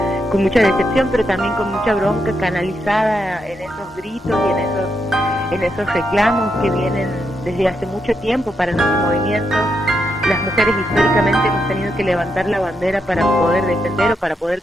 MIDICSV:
0, 0, Header, 1, 2, 480
1, 0, Start_track
1, 0, Tempo, 847458
1, 364, Tempo, 738916
1, 1330, Time_signature, 3, 2, 24, 8
1, 2764, Tempo, 802139
1, 3244, Tempo, 748130
1, 3724, Tempo, 725514
1, 7084, Tempo, 750939
1, 8524, Tempo, 793651
1, 9083, End_track
2, 0, Start_track
2, 0, Title_t, "Grand piano"
2, 0, Program_c, 0, 0
2, 0, Note_on_c, 0, 34, 50
2, 0, Note_on_c, 0, 58, 41
2, 0, Note_on_c, 0, 60, 40
2, 0, Note_on_c, 0, 65, 38
2, 0, Note_on_c, 0, 67, 41
2, 0, Note_on_c, 0, 74, 61
2, 0, Note_on_c, 0, 79, 64
2, 0, Note_on_c, 0, 82, 64
2, 0, Note_on_c, 0, 86, 81
2, 15, Control_c, 0, 64, 127
2, 311, Note_off_c, 0, 34, 0
2, 319, Note_off_c, 0, 58, 0
2, 320, Note_on_c, 0, 34, 51
2, 327, Note_off_c, 0, 60, 0
2, 328, Note_on_c, 0, 58, 44
2, 335, Note_on_c, 0, 60, 40
2, 337, Note_off_c, 0, 65, 0
2, 338, Note_off_c, 0, 74, 0
2, 338, Note_off_c, 0, 79, 0
2, 339, Note_off_c, 0, 82, 0
2, 344, Note_off_c, 0, 67, 0
2, 348, Note_on_c, 0, 65, 42
2, 357, Note_off_c, 0, 86, 0
2, 359, Note_on_c, 0, 91, 92
2, 360, Note_on_c, 0, 67, 39
2, 363, Note_on_c, 0, 87, 67
2, 364, Note_on_c, 0, 79, 68
2, 365, Note_on_c, 0, 84, 71
2, 826, Note_off_c, 0, 79, 0
2, 826, Note_off_c, 0, 87, 0
2, 827, Note_off_c, 0, 84, 0
2, 847, Note_on_c, 0, 89, 86
2, 849, Note_off_c, 0, 91, 0
2, 857, Note_on_c, 0, 77, 66
2, 857, Note_on_c, 0, 82, 67
2, 858, Note_on_c, 0, 86, 67
2, 1072, Note_on_c, 0, 87, 78
2, 1074, Note_off_c, 0, 77, 0
2, 1075, Note_off_c, 0, 82, 0
2, 1075, Note_off_c, 0, 86, 0
2, 1075, Note_on_c, 0, 84, 56
2, 1076, Note_on_c, 0, 80, 57
2, 1080, Note_on_c, 0, 75, 56
2, 1086, Note_off_c, 0, 89, 0
2, 1267, Note_on_c, 0, 39, 48
2, 1273, Note_off_c, 0, 58, 0
2, 1279, Note_off_c, 0, 34, 0
2, 1282, Note_on_c, 0, 58, 41
2, 1288, Note_off_c, 0, 60, 0
2, 1294, Note_on_c, 0, 63, 41
2, 1295, Note_off_c, 0, 65, 0
2, 1302, Note_off_c, 0, 67, 0
2, 1309, Note_on_c, 0, 65, 44
2, 1317, Note_on_c, 0, 67, 40
2, 1342, Control_c, 0, 64, 0
2, 1436, Control_c, 0, 64, 127
2, 2299, Note_on_c, 0, 82, 37
2, 2311, Note_off_c, 0, 87, 0
2, 2321, Note_on_c, 0, 87, 38
2, 2337, Note_on_c, 0, 89, 38
2, 2353, Note_on_c, 0, 91, 37
2, 2493, Note_off_c, 0, 84, 0
2, 2494, Note_off_c, 0, 80, 0
2, 2496, Note_off_c, 0, 75, 0
2, 2703, Note_on_c, 0, 32, 51
2, 2706, Note_off_c, 0, 58, 0
2, 2707, Note_off_c, 0, 39, 0
2, 2716, Note_on_c, 0, 58, 44
2, 2720, Note_off_c, 0, 63, 0
2, 2728, Note_off_c, 0, 65, 0
2, 2728, Note_on_c, 0, 60, 44
2, 2732, Note_off_c, 0, 67, 0
2, 2740, Note_on_c, 0, 63, 43
2, 2741, Note_off_c, 0, 82, 0
2, 2751, Note_on_c, 0, 86, 88
2, 2752, Note_off_c, 0, 87, 0
2, 2752, Note_on_c, 0, 68, 46
2, 2757, Note_on_c, 0, 79, 70
2, 2760, Note_off_c, 0, 89, 0
2, 2760, Note_on_c, 0, 74, 67
2, 2760, Note_on_c, 0, 82, 62
2, 2768, Note_off_c, 0, 91, 0
2, 2775, Control_c, 0, 64, 0
2, 2882, Control_c, 0, 64, 127
2, 3217, Note_off_c, 0, 79, 0
2, 3219, Note_off_c, 0, 74, 0
2, 3219, Note_off_c, 0, 82, 0
2, 3233, Note_on_c, 0, 91, 109
2, 3239, Note_off_c, 0, 86, 0
2, 3239, Note_on_c, 0, 79, 76
2, 3239, Note_on_c, 0, 87, 74
2, 3240, Note_on_c, 0, 84, 76
2, 3696, Note_off_c, 0, 79, 0
2, 3696, Note_off_c, 0, 84, 0
2, 3696, Note_off_c, 0, 87, 0
2, 3717, Note_on_c, 0, 89, 82
2, 3718, Note_off_c, 0, 91, 0
2, 3723, Note_on_c, 0, 82, 65
2, 3725, Note_on_c, 0, 86, 61
2, 3729, Note_on_c, 0, 77, 62
2, 3948, Note_off_c, 0, 82, 0
2, 3949, Note_off_c, 0, 86, 0
2, 3949, Note_on_c, 0, 88, 82
2, 3952, Note_off_c, 0, 77, 0
2, 3956, Note_on_c, 0, 76, 62
2, 3957, Note_on_c, 0, 81, 64
2, 3961, Note_on_c, 0, 84, 66
2, 3962, Note_off_c, 0, 89, 0
2, 4147, Note_off_c, 0, 58, 0
2, 4150, Note_off_c, 0, 32, 0
2, 4151, Note_on_c, 0, 36, 54
2, 4157, Note_on_c, 0, 58, 48
2, 4161, Note_off_c, 0, 60, 0
2, 4168, Note_off_c, 0, 63, 0
2, 4171, Note_on_c, 0, 60, 45
2, 4174, Note_off_c, 0, 68, 0
2, 4183, Note_on_c, 0, 62, 46
2, 4195, Note_on_c, 0, 69, 44
2, 4218, Control_c, 0, 64, 0
2, 4332, Control_c, 0, 64, 127
2, 5384, Note_off_c, 0, 76, 0
2, 5384, Note_off_c, 0, 81, 0
2, 5386, Note_off_c, 0, 84, 0
2, 5407, Note_off_c, 0, 88, 0
2, 5593, Note_off_c, 0, 36, 0
2, 5595, Note_on_c, 0, 32, 60
2, 5596, Note_off_c, 0, 58, 0
2, 5603, Note_off_c, 0, 60, 0
2, 5608, Note_on_c, 0, 58, 48
2, 5609, Note_off_c, 0, 62, 0
2, 5615, Note_off_c, 0, 69, 0
2, 5620, Note_on_c, 0, 60, 47
2, 5636, Note_on_c, 0, 63, 47
2, 5640, Note_on_c, 0, 68, 49
2, 5642, Note_on_c, 0, 92, 116
2, 5651, Note_on_c, 0, 89, 81
2, 5652, Note_on_c, 0, 80, 82
2, 5652, Note_on_c, 0, 86, 86
2, 5658, Control_c, 0, 64, 0
2, 5757, Control_c, 0, 64, 127
2, 6100, Note_off_c, 0, 80, 0
2, 6100, Note_off_c, 0, 86, 0
2, 6100, Note_off_c, 0, 89, 0
2, 6121, Note_on_c, 0, 94, 103
2, 6122, Note_off_c, 0, 92, 0
2, 6132, Note_on_c, 0, 82, 88
2, 6132, Note_on_c, 0, 87, 80
2, 6133, Note_on_c, 0, 91, 81
2, 6349, Note_off_c, 0, 82, 0
2, 6349, Note_off_c, 0, 87, 0
2, 6350, Note_off_c, 0, 91, 0
2, 6360, Note_off_c, 0, 94, 0
2, 6363, Note_on_c, 0, 96, 107
2, 6370, Note_on_c, 0, 89, 82
2, 6372, Note_on_c, 0, 84, 76
2, 6373, Note_on_c, 0, 92, 81
2, 6586, Note_off_c, 0, 89, 0
2, 6587, Note_off_c, 0, 84, 0
2, 6587, Note_off_c, 0, 92, 0
2, 6597, Note_on_c, 0, 98, 112
2, 6598, Note_off_c, 0, 96, 0
2, 6600, Note_on_c, 0, 91, 82
2, 6602, Note_on_c, 0, 86, 85
2, 6602, Note_on_c, 0, 94, 88
2, 6822, Note_off_c, 0, 91, 0
2, 6823, Note_off_c, 0, 86, 0
2, 6823, Note_off_c, 0, 94, 0
2, 6828, Note_on_c, 0, 96, 112
2, 6837, Note_off_c, 0, 98, 0
2, 6837, Note_on_c, 0, 92, 80
2, 6840, Note_on_c, 0, 89, 81
2, 6841, Note_on_c, 0, 84, 86
2, 7031, Note_off_c, 0, 32, 0
2, 7037, Note_on_c, 0, 36, 64
2, 7038, Note_off_c, 0, 58, 0
2, 7044, Note_off_c, 0, 60, 0
2, 7049, Note_on_c, 0, 58, 53
2, 7051, Note_off_c, 0, 63, 0
2, 7054, Note_off_c, 0, 68, 0
2, 7062, Note_on_c, 0, 62, 51
2, 7066, Note_off_c, 0, 92, 0
2, 7068, Note_off_c, 0, 84, 0
2, 7068, Note_off_c, 0, 89, 0
2, 7070, Note_on_c, 0, 63, 53
2, 7079, Note_off_c, 0, 96, 0
2, 7084, Note_on_c, 0, 94, 116
2, 7086, Note_on_c, 0, 65, 52
2, 7089, Note_on_c, 0, 91, 85
2, 7091, Note_on_c, 0, 82, 90
2, 7092, Note_on_c, 0, 87, 85
2, 7095, Control_c, 0, 64, 0
2, 7217, Control_c, 0, 64, 127
2, 7307, Note_off_c, 0, 91, 0
2, 7313, Note_off_c, 0, 82, 0
2, 7313, Note_off_c, 0, 87, 0
2, 7317, Note_on_c, 0, 91, 110
2, 7325, Note_on_c, 0, 79, 83
2, 7326, Note_off_c, 0, 94, 0
2, 7326, Note_on_c, 0, 84, 85
2, 7327, Note_on_c, 0, 87, 85
2, 8470, Note_on_c, 0, 32, 58
2, 8477, Note_off_c, 0, 36, 0
2, 8482, Note_off_c, 0, 58, 0
2, 8484, Note_on_c, 0, 56, 52
2, 8488, Note_off_c, 0, 62, 0
2, 8492, Note_off_c, 0, 63, 0
2, 8496, Note_on_c, 0, 60, 47
2, 8498, Note_off_c, 0, 79, 0
2, 8499, Note_off_c, 0, 84, 0
2, 8500, Note_off_c, 0, 65, 0
2, 8500, Note_off_c, 0, 87, 0
2, 8504, Note_on_c, 0, 63, 48
2, 8517, Note_on_c, 0, 84, 107
2, 8518, Note_on_c, 0, 67, 49
2, 8520, Note_off_c, 0, 91, 0
2, 8524, Note_on_c, 0, 72, 81
2, 8525, Note_on_c, 0, 77, 78
2, 8527, Note_on_c, 0, 80, 79
2, 8536, Control_c, 0, 64, 0
2, 8633, Control_c, 0, 64, 127
2, 8981, Note_off_c, 0, 72, 0
2, 8982, Note_off_c, 0, 77, 0
2, 8983, Note_off_c, 0, 80, 0
2, 8988, Note_on_c, 0, 89, 104
2, 8995, Note_on_c, 0, 86, 76
2, 8996, Note_on_c, 0, 77, 80
2, 9001, Note_on_c, 0, 82, 86
2, 9002, Note_off_c, 0, 84, 0
2, 9083, Note_off_c, 0, 32, 0
2, 9083, Note_off_c, 0, 56, 0
2, 9083, Note_off_c, 0, 60, 0
2, 9083, Note_off_c, 0, 63, 0
2, 9083, Note_off_c, 0, 67, 0
2, 9083, Note_off_c, 0, 77, 0
2, 9083, Note_off_c, 0, 82, 0
2, 9083, Note_off_c, 0, 86, 0
2, 9083, Note_off_c, 0, 89, 0
2, 9083, End_track
0, 0, End_of_file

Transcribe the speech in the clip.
con mucha decepción, pero también con mucha bronca canalizada en esos gritos y en esos en esos reclamos que vienen desde hace mucho tiempo para nuestro movimiento. Las mujeres históricamente hemos tenido que levantar la bandera para poder defender o para poder